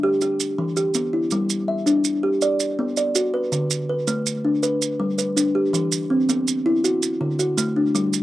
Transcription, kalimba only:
0.03 G4
0.22 G4
0.58 E3
0.77 G4
0.95 B3
1.13 E4
1.32 G3
1.68 E5
1.86 D4
2.23 G4
2.42 D5
2.79 B3
2.97 D5
3.15 F#4
3.34 B4
3.52 D3
3.89 B4
4.07 A3
4.45 D4
4.63 B4
5.00 G3
5.18 B4
5.36 D4
5.55 G4
5.73 E3
6.10 C4
6.29 B3
6.66 E4
6.84 F#4
7.21 D3
7.39 F#4
7.58 A3
7.76 D4
7.95 G3

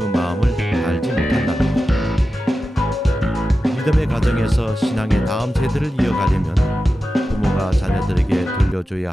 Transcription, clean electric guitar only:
Already playing: B4
0.14 C5
0.32 B4
0.52 G#4
0.72 B4
1.10 D5
1.89 C#4 G#4 B4
2.18 muted clean electric guitar stroke
2.33 C#4 G#4 C#5
2.63 muted clean electric guitar stroke
2.76 C#4 G#4 B4
2.92 muted clean electric guitar stroke
3.05 C#4 G#4 B4
3.19 muted clean electric guitar stroke
3.33 C#4 G#4 B4
3.49 muted clean electric guitar stroke
3.63 muted clean electric guitar stroke
3.78 C#4 G#4 B4
3.92 muted clean electric guitar stroke
4.07 muted clean electric guitar stroke
4.21 C#4 G#4 B4
4.51 muted clean electric guitar stroke
4.66 C#4 G#4 C#5
4.96 muted clean electric guitar stroke
5.10 C#4 G#4 B4
5.26 muted clean electric guitar stroke
5.40 muted clean electric guitar stroke
5.56 C#4 G#4 B4
5.68 muted clean electric guitar stroke
5.84 muted clean electric guitar stroke
5.98 muted clean electric guitar stroke
6.12 C#4 G#4 B4
6.26 muted clean electric guitar stroke
6.43 muted clean electric guitar stroke
6.57 D#4 F#4 B4
6.86 muted clean electric guitar stroke
7.02 D#4 F#4 C#5
7.31 muted clean electric guitar stroke
7.44 D#4 F#4 B4
7.61 muted clean electric guitar stroke
7.74 muted clean electric guitar stroke
7.88 D#4 F#4 B4
8.03 muted clean electric guitar stroke
8.17 muted clean electric guitar stroke
8.31 muted clean electric guitar stroke
8.46 D#4 F#4 B4
8.59 muted clean electric guitar stroke

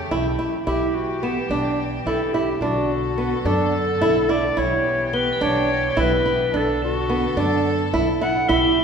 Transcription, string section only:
Already playing: C#3 A3 G4
0.65 E3 B3 G4
2.61 D3 A4
4.57 E3 G4
6.53 D3 A4
8.50 E3 G4

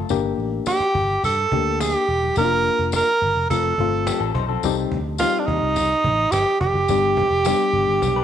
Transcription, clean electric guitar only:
4.07 G4
4.20 C4 A4
4.35 D#4 C5
4.48 C4 A4
8.16 D4 B4

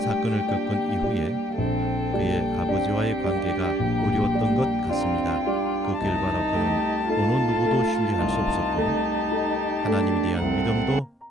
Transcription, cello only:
Already playing: A3
0.48 A#3
1.58 C4
2.13 A#3
2.71 C4
3.26 D4
3.81 A#3
4.91 C4
5.47 D4
5.99 D#4
7.08 F4
8.19 D#4
9.86 D4
10.42 C4

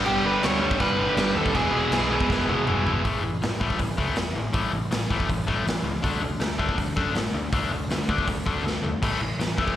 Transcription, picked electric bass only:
0.05 G1
0.24 G1
0.43 D2
0.80 G1
1.17 G1
1.34 D#2
1.55 E1
1.72 E1
1.91 B1
2.30 E1
2.65 E1
2.83 G#1
3.05 A1
3.22 A1
3.41 A1
3.79 A1
3.98 C#2
4.17 E2
4.35 A1
4.54 A1
4.73 A1
4.91 A1
5.11 A1
5.29 A1
5.48 A1
5.66 A1
5.83 C#2
6.04 D2
6.21 D2
6.39 D2
6.78 D2
6.97 F#2
7.15 A2
7.33 D2
7.53 D2
7.70 D2
7.88 D2
8.09 D2
8.28 D2
8.46 D2
8.63 D2
8.82 D2
9.03 A1
9.20 A1
9.38 A1

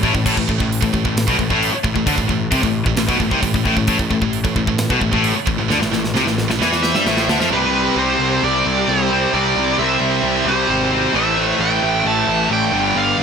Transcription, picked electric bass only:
0.03 A1
0.15 A1
0.25 A1
0.37 A1
0.49 A1
0.60 A1
0.82 A1
0.94 A1
1.06 A1
1.28 B1
1.39 A1
1.50 A1
1.73 muted picked electric bass stroke
1.84 A1
1.96 A1
2.07 D2
2.18 A1
2.29 A1
2.52 C2
2.63 A1
2.86 A1
2.96 A1
3.09 B1
3.20 A1
3.31 C2
3.43 A1
3.54 A1
3.65 A1
3.77 A1
3.88 A1
4.00 A1
4.11 A1
4.22 A1
4.44 A1
4.56 A1
4.67 A1
4.90 B1
5.01 A1
5.12 A1
5.36 muted picked electric bass stroke
5.48 A1
5.58 A1
5.69 D2
5.80 A1
5.91 A1
6.14 C2
6.26 A1
6.50 A1
6.61 E2
6.94 G2
7.06 A1
7.28 D2
7.40 F2
7.50 C2
7.96 C2
8.19 C2
8.43 C2
8.66 C2
8.88 C2
9.34 C2
9.56 C2
9.78 C2
10.00 C2
10.23 C2
10.45 C2
10.68 G#1
11.14 A1
11.59 A1
11.82 A1
12.05 A1
12.27 A1
12.50 A1
12.72 G1
12.95 G1
13.18 G1

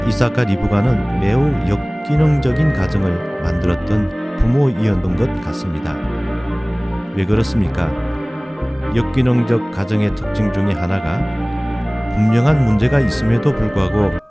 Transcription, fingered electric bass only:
Already playing: G1
0.74 muted fingered electric bass stroke
0.87 A#1
2.16 C2
2.48 C2
2.81 A#1
3.45 C2
3.78 F1
4.93 F#1
5.07 G1
5.90 muted fingered electric bass stroke
6.03 A#1
7.32 C2
7.65 C2
7.97 A#1
8.62 C2
8.94 F1
10.09 F#1
10.23 G1
11.06 muted fingered electric bass stroke
11.20 A#1
12.49 C2
12.81 C2
13.13 A#1
13.78 C2
14.10 F1

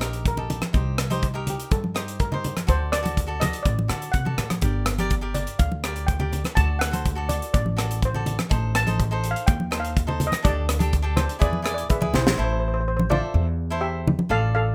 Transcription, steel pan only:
Already playing: C5
0.28 A#4
1.50 G4
1.72 A4
2.20 A#4
2.69 C5
2.92 D5
3.40 D#5
3.63 D5
4.12 F#5
5.34 D5
5.59 F5
6.07 G5
6.55 A5
6.79 F#5
7.29 D5
7.54 D5
8.05 C5
8.76 A5
9.31 F5
9.47 G5
9.80 F5
10.27 D#5
10.45 D5
11.16 C5
11.41 D5
11.74 D5
11.89 G#4 B4 E5
12.15 E4 C5
12.22 C5
12.30 C5
12.38 C5
12.44 C5
12.52 C5
12.60 C5
12.68 C5
12.74 C5
12.81 C5
12.88 C5
12.97 C5
13.10 F4 D5
13.81 G4 E5
14.31 A4 F5
14.55 A4 F5

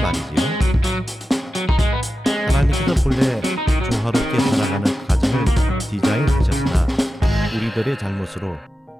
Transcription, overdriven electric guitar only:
0.04 B3
0.37 G#3
0.61 F#3
0.84 F#3
1.55 F#3
1.69 D#4
1.79 G#3
1.92 B3
2.26 G#3
2.50 F#3
2.73 F#3
3.44 F#3
3.58 D#4
3.67 D#3
3.81 F#3
4.15 D#3
4.38 C#3
4.62 C#3
5.33 C#3
5.46 A#3
5.56 D#3
5.70 F#3
6.04 D#3
6.28 C#3
6.51 C#3
7.22 G#3

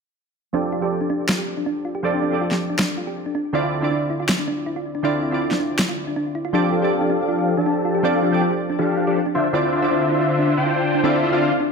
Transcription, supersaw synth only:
6.54 F3 D4 G4 A4 F5
6.72 F3 D4 G4 A4 F5
6.82 F3 D4 G4 A4 F5
7.57 F3 D4 G4 A4 A5
8.04 F3 D4 G4 A4 F5
8.22 F3 D4 G4 A4 F5
8.32 F3 D4 G4 A4 G5
8.79 F3 D4 G4 A4 F5
9.07 F3 D4 G4 A4 D5
9.35 D3 D4 F4 C5 E5
9.54 D3 D4 F4 C5 E5
9.72 D3 D4 F4 C5 E5
9.82 D3 D4 F4 C5 E5
10.57 D3 D4 F4 C5 G5
11.04 D3 D4 F4 C5 E5
11.23 D3 D4 F4 C5 E5
11.32 D3 D4 F4 C5 F5

